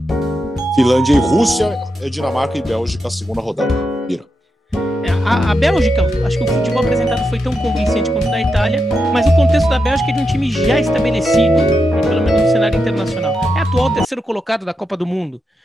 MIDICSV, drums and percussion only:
0, 0, Header, 1, 2, 480
1, 0, Start_track
1, 0, Key_signature, 5, "minor"
1, 0, Tempo, 347423
1, 779, Time_signature, 3, 2, 24, 8
1, 19410, End_track
2, 0, Start_track
2, 0, Title_t, "Drums"
2, 127, Note_on_c, 9, 36, 50
2, 129, Note_on_c, 9, 46, 31
2, 265, Note_off_c, 9, 36, 0
2, 267, Note_off_c, 9, 46, 0
2, 299, Note_on_c, 9, 46, 37
2, 438, Note_off_c, 9, 46, 0
2, 780, Note_on_c, 9, 46, 34
2, 918, Note_off_c, 9, 46, 0
2, 1255, Note_on_c, 9, 42, 45
2, 1394, Note_off_c, 9, 42, 0
2, 1566, Note_on_c, 9, 51, 60
2, 1567, Note_on_c, 9, 36, 65
2, 1704, Note_off_c, 9, 51, 0
2, 1705, Note_off_c, 9, 36, 0
2, 2222, Note_on_c, 9, 46, 36
2, 2360, Note_off_c, 9, 46, 0
2, 2697, Note_on_c, 9, 42, 50
2, 2835, Note_off_c, 9, 42, 0
2, 3018, Note_on_c, 9, 46, 32
2, 3156, Note_off_c, 9, 46, 0
2, 3184, Note_on_c, 9, 46, 37
2, 3322, Note_off_c, 9, 46, 0
2, 3665, Note_on_c, 9, 46, 39
2, 3669, Note_on_c, 9, 38, 34
2, 3803, Note_off_c, 9, 46, 0
2, 3807, Note_off_c, 9, 38, 0
2, 3976, Note_on_c, 9, 36, 44
2, 4114, Note_off_c, 9, 36, 0
2, 4145, Note_on_c, 9, 42, 46
2, 4283, Note_off_c, 9, 42, 0
2, 4454, Note_on_c, 9, 46, 33
2, 4592, Note_off_c, 9, 46, 0
2, 4620, Note_on_c, 9, 46, 39
2, 4758, Note_off_c, 9, 46, 0
2, 5105, Note_on_c, 9, 49, 58
2, 5107, Note_on_c, 9, 36, 66
2, 5243, Note_off_c, 9, 49, 0
2, 5246, Note_off_c, 9, 36, 0
2, 6538, Note_on_c, 9, 51, 47
2, 6676, Note_off_c, 9, 51, 0
2, 7014, Note_on_c, 9, 44, 59
2, 7014, Note_on_c, 9, 51, 67
2, 7152, Note_off_c, 9, 44, 0
2, 7152, Note_off_c, 9, 51, 0
2, 7496, Note_on_c, 9, 51, 57
2, 7634, Note_off_c, 9, 51, 0
2, 7980, Note_on_c, 9, 51, 53
2, 8118, Note_off_c, 9, 51, 0
2, 8295, Note_on_c, 9, 36, 48
2, 8433, Note_off_c, 9, 36, 0
2, 8457, Note_on_c, 9, 51, 55
2, 8596, Note_off_c, 9, 51, 0
2, 8941, Note_on_c, 9, 44, 60
2, 8941, Note_on_c, 9, 51, 69
2, 9080, Note_off_c, 9, 44, 0
2, 9080, Note_off_c, 9, 51, 0
2, 9249, Note_on_c, 9, 51, 46
2, 9387, Note_off_c, 9, 51, 0
2, 9424, Note_on_c, 9, 51, 53
2, 9562, Note_off_c, 9, 51, 0
2, 9904, Note_on_c, 9, 44, 54
2, 9904, Note_on_c, 9, 51, 70
2, 10042, Note_off_c, 9, 44, 0
2, 10042, Note_off_c, 9, 51, 0
2, 10214, Note_on_c, 9, 51, 44
2, 10352, Note_off_c, 9, 51, 0
2, 10387, Note_on_c, 9, 51, 58
2, 10525, Note_off_c, 9, 51, 0
2, 10546, Note_on_c, 9, 38, 30
2, 10684, Note_off_c, 9, 38, 0
2, 10707, Note_on_c, 9, 38, 42
2, 10845, Note_off_c, 9, 38, 0
2, 10860, Note_on_c, 9, 51, 57
2, 10999, Note_off_c, 9, 51, 0
2, 11346, Note_on_c, 9, 44, 57
2, 11346, Note_on_c, 9, 51, 63
2, 11484, Note_off_c, 9, 44, 0
2, 11484, Note_off_c, 9, 51, 0
2, 11663, Note_on_c, 9, 36, 57
2, 11801, Note_off_c, 9, 36, 0
2, 11829, Note_on_c, 9, 51, 56
2, 11967, Note_off_c, 9, 51, 0
2, 12129, Note_on_c, 9, 51, 43
2, 12267, Note_off_c, 9, 51, 0
2, 12306, Note_on_c, 9, 51, 50
2, 12444, Note_off_c, 9, 51, 0
2, 12486, Note_on_c, 9, 38, 30
2, 12624, Note_off_c, 9, 38, 0
2, 12644, Note_on_c, 9, 38, 39
2, 12782, Note_off_c, 9, 38, 0
2, 12797, Note_on_c, 9, 44, 63
2, 12797, Note_on_c, 9, 51, 73
2, 12935, Note_off_c, 9, 44, 0
2, 12935, Note_off_c, 9, 51, 0
2, 13111, Note_on_c, 9, 51, 48
2, 13115, Note_on_c, 9, 38, 33
2, 13249, Note_off_c, 9, 51, 0
2, 13253, Note_off_c, 9, 38, 0
2, 13283, Note_on_c, 9, 51, 56
2, 13421, Note_off_c, 9, 51, 0
2, 13756, Note_on_c, 9, 51, 56
2, 13894, Note_off_c, 9, 51, 0
2, 14062, Note_on_c, 9, 51, 70
2, 14200, Note_off_c, 9, 51, 0
2, 14232, Note_on_c, 9, 44, 51
2, 14370, Note_off_c, 9, 44, 0
2, 14534, Note_on_c, 9, 51, 45
2, 14672, Note_off_c, 9, 51, 0
2, 14701, Note_on_c, 9, 44, 66
2, 14701, Note_on_c, 9, 51, 68
2, 14839, Note_off_c, 9, 44, 0
2, 14839, Note_off_c, 9, 51, 0
2, 15012, Note_on_c, 9, 51, 47
2, 15150, Note_off_c, 9, 51, 0
2, 15171, Note_on_c, 9, 51, 58
2, 15309, Note_off_c, 9, 51, 0
2, 15660, Note_on_c, 9, 44, 70
2, 15660, Note_on_c, 9, 51, 65
2, 15798, Note_off_c, 9, 44, 0
2, 15798, Note_off_c, 9, 51, 0
2, 15975, Note_on_c, 9, 38, 59
2, 16114, Note_off_c, 9, 38, 0
2, 16141, Note_on_c, 9, 51, 54
2, 16279, Note_off_c, 9, 51, 0
2, 16618, Note_on_c, 9, 51, 61
2, 16622, Note_on_c, 9, 38, 36
2, 16756, Note_off_c, 9, 51, 0
2, 16760, Note_off_c, 9, 38, 0
2, 16936, Note_on_c, 9, 36, 58
2, 17075, Note_off_c, 9, 36, 0
2, 17103, Note_on_c, 9, 44, 55
2, 17103, Note_on_c, 9, 51, 72
2, 17241, Note_off_c, 9, 44, 0
2, 17241, Note_off_c, 9, 51, 0
2, 17582, Note_on_c, 9, 51, 58
2, 17720, Note_off_c, 9, 51, 0
2, 17905, Note_on_c, 9, 38, 43
2, 18043, Note_off_c, 9, 38, 0
2, 18063, Note_on_c, 9, 51, 64
2, 18201, Note_off_c, 9, 51, 0
2, 18548, Note_on_c, 9, 44, 57
2, 18548, Note_on_c, 9, 51, 66
2, 18686, Note_off_c, 9, 44, 0
2, 18686, Note_off_c, 9, 51, 0
2, 18858, Note_on_c, 9, 51, 41
2, 18996, Note_off_c, 9, 51, 0
2, 19025, Note_on_c, 9, 51, 64
2, 19164, Note_off_c, 9, 51, 0
2, 19410, End_track
0, 0, End_of_file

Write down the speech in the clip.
Finlândia e Rússia, é Dinamarca e Bélgica a segunda rodada. Vira. É, a, a, Bélgica, acho que o futebol apresentado foi tão convincente quanto o da Itália, mas o contexto da Bélgica é de um time já estabelecido, pelo menos no cenário internacional. É atual terceiro colocado da Copa do Mundo.